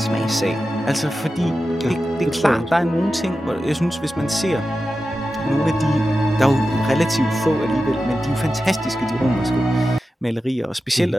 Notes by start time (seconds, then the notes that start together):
Already playing: A1 A2 C#4 E4
0.08 E4 C#5 A5
0.96 F#5
1.42 E2 B3 G#4 E5
2.79 B3 D#4 E4 B4
3.25 C#4
3.71 B3 C#4
4.16 A1 A2 C#5 E5 A5
4.60 G#5
5.03 A5
5.45 E3 D#4 C#5
6.71 A1 E4 C#5
7.54 D#4
7.95 C#4 F#4 C#5 E5 F#5 A5
8.79 E4
9.20 B1 B2 D#4 D#5 F#5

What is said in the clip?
smagssag. Altså fordi, ja, det, det er det klart, der er nogle ting, hvor jeg synes, hvis man ser nogle af de, der er jo relativt få alligevel, men de er jo fantastiske, de romerske malerier, og specielt mm.